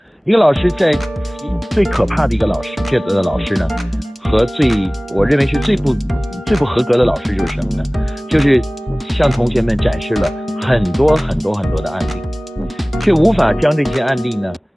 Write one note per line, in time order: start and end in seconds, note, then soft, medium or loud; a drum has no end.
0.56 0.68 A#1 loud
0.56 0.89 A#3 medium
0.56 0.89 A4 medium
0.56 0.89 D5 medium
0.56 kick loud
0.70 closed hi-hat medium
0.79 open hi-hat loud
0.93 1.01 A#1 medium
0.93 1.82 A#3 medium
0.93 1.82 A4 medium
0.93 1.82 D5 loud
0.93 kick loud
0.93 snare medium
0.93 closed hi-hat medium
1.02 clap loud
1.16 kick medium
1.25 open hi-hat medium
1.39 closed hi-hat medium
1.48 1.60 A#1 medium
1.62 snare soft
1.62 closed hi-hat soft
1.71 kick loud
1.71 snare medium
1.71 open hi-hat loud
1.85 2.39 A#1 medium
1.85 1.91 A#3 loud
1.85 1.92 A4 loud
1.85 1.92 F5 loud
1.85 closed hi-hat medium
1.94 clap loud
2.08 closed hi-hat medium
2.17 open hi-hat loud
2.17 high conga medium
2.31 closed hi-hat medium
2.40 2.53 A#1 medium
2.40 2.74 A#3 medium
2.40 2.74 A4 medium
2.40 2.74 D5 medium
2.40 kick loud
2.54 closed hi-hat medium
2.63 open hi-hat loud
2.77 2.85 A#1 medium
2.77 3.67 A#3 loud
2.77 3.67 A4 medium
2.77 3.67 D5 loud
2.77 kick medium
2.77 snare medium
2.77 closed hi-hat medium
2.86 clap loud
3.09 open hi-hat medium
3.09 high conga medium
3.23 closed hi-hat medium
3.33 3.45 A#1 medium
3.46 snare soft
3.46 closed hi-hat soft
3.56 kick loud
3.56 snare medium
3.56 open hi-hat loud
3.56 high conga medium
3.70 4.00 A#1 medium
3.70 3.76 A#3 loud
3.70 3.76 A4 medium
3.70 3.76 F5 loud
3.70 closed hi-hat medium
3.79 clap loud
3.93 closed hi-hat soft
3.93 high conga medium
4.02 open hi-hat medium
4.16 closed hi-hat medium
4.25 4.37 G1 loud
4.25 4.59 A#3 medium
4.25 4.59 G4 medium
4.25 4.59 F5 medium
4.25 kick loud
4.39 closed hi-hat medium
4.48 open hi-hat loud
4.62 4.70 G1 medium
4.62 5.52 A#3 medium
4.62 5.52 G4 medium
4.62 5.52 F5 loud
4.62 kick loud
4.62 snare medium
4.62 closed hi-hat medium
4.71 clap loud
4.85 kick medium
4.94 open hi-hat medium
5.08 closed hi-hat medium
5.17 5.30 G1 medium
5.31 snare soft
5.31 closed hi-hat soft
5.40 kick loud
5.40 snare medium
5.40 open hi-hat loud
5.54 6.08 G1 loud
5.54 5.61 A#3 loud
5.54 5.61 G4 loud
5.54 5.61 G5 loud
5.54 closed hi-hat medium
5.63 clap loud
5.77 closed hi-hat soft
5.87 open hi-hat medium
5.87 high conga medium
6.01 closed hi-hat medium
6.10 6.22 G1 loud
6.10 6.43 A#3 medium
6.10 6.43 G4 medium
6.10 6.43 F5 medium
6.10 kick loud
6.24 closed hi-hat medium
6.33 open hi-hat loud
6.47 6.55 G1 medium
6.47 7.36 A#3 loud
6.47 7.36 G4 medium
6.47 7.36 F5 loud
6.47 kick medium
6.47 snare medium
6.47 closed hi-hat medium
6.56 clap loud
6.79 open hi-hat medium
6.79 high conga medium
6.93 closed hi-hat medium
7.02 7.14 G1 medium
7.16 snare soft
7.16 closed hi-hat soft
7.25 kick loud
7.25 snare medium
7.25 open hi-hat medium
7.25 high conga medium
7.39 7.48 G1 medium
7.39 7.45 A#3 loud
7.39 7.45 G4 loud
7.39 7.45 G5 loud
7.39 closed hi-hat medium
7.48 7.92 G1 medium
7.48 clap loud
7.62 closed hi-hat medium
7.62 high conga medium
7.71 open hi-hat medium
7.85 closed hi-hat medium
7.94 8.06 F1 loud
7.94 8.28 A3 medium
7.94 8.28 G4 medium
7.94 8.28 D#5 medium
7.94 kick loud
8.08 closed hi-hat medium
8.17 open hi-hat loud
8.31 8.39 F1 medium
8.31 9.21 A3 loud
8.31 9.21 G4 medium
8.31 9.21 D#5 loud
8.31 kick loud
8.31 snare medium
8.31 closed hi-hat medium
8.40 clap loud
8.54 kick medium
8.63 open hi-hat medium
8.77 closed hi-hat medium
8.86 8.99 F1 medium
9.00 snare soft
9.00 closed hi-hat soft
9.10 kick loud
9.10 snare medium
9.10 open hi-hat loud
9.23 9.77 F1 medium
9.23 9.30 A3 loud
9.23 9.30 G4 loud
9.23 9.30 F5 loud
9.23 closed hi-hat medium
9.32 clap loud
9.47 closed hi-hat medium
9.56 open hi-hat medium
9.56 high conga medium
9.70 closed hi-hat medium
9.79 9.91 F1 loud
9.79 10.13 A3 medium
9.79 10.13 G4 medium
9.79 10.13 D#5 medium
9.79 kick loud
9.93 closed hi-hat medium
10.02 open hi-hat loud
10.16 10.24 F1 medium
10.16 11.05 A3 loud
10.16 11.05 G4 medium
10.16 11.05 D#5 loud
10.16 kick medium
10.16 snare medium
10.16 closed hi-hat medium
10.25 clap loud
10.48 open hi-hat medium
10.48 high conga medium
10.62 closed hi-hat medium
10.71 10.83 F1 medium
10.85 snare soft
10.85 closed hi-hat soft
10.94 kick loud
10.94 snare medium
10.94 open hi-hat loud
10.94 high conga medium
11.08 11.39 F1 medium
11.08 11.15 A3 loud
11.08 11.15 G4 medium
11.08 11.15 F5 loud
11.08 closed hi-hat medium
11.17 clap loud
11.31 closed hi-hat medium
11.31 high conga medium
11.40 open hi-hat loud
11.54 closed hi-hat medium
11.63 11.76 D#1 loud
11.63 11.97 A#3 medium
11.63 11.97 F#4 medium
11.63 11.97 D#5 medium
11.63 kick loud
11.77 closed hi-hat medium
11.86 open hi-hat loud
12.00 12.09 D#1 medium
12.00 12.90 A#3 medium
12.00 12.90 F#4 medium
12.00 12.90 D#5 loud
12.00 kick loud
12.00 snare medium
12.00 closed hi-hat medium
12.10 clap loud
12.24 kick medium
12.33 open hi-hat medium
12.47 closed hi-hat medium
12.56 12.68 D#1 medium
12.70 snare soft
12.70 closed hi-hat soft
12.79 kick loud
12.79 snare medium
12.79 open hi-hat loud
12.93 13.46 D#1 medium
12.93 12.99 A#3 loud
12.93 12.99 F#4 medium
12.93 12.99 F5 loud
12.93 closed hi-hat medium
13.02 clap loud
13.16 closed hi-hat medium
13.25 open hi-hat loud
13.25 high conga medium
13.39 closed hi-hat medium
13.48 13.60 D#1 loud
13.48 13.82 A#3 medium
13.48 13.82 F#4 medium
13.48 13.82 D#5 medium
13.62 closed hi-hat medium
13.71 open hi-hat loud
13.85 13.93 D#1 medium
13.85 14.56 A#3 medium
13.85 14.56 F#4 medium
13.85 14.56 D#5 loud
13.85 snare medium
13.85 closed hi-hat medium
13.94 clap loud
14.08 closed hi-hat soft
14.17 open hi-hat loud
14.17 high conga medium
14.31 closed hi-hat medium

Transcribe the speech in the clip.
一个老师在最可怕的一个老师，这个老师呢，和最我认为是最不最不合格的老师就是什么呢？就是向同学们展示了很多很多很多的案例。却无法将这些案例呢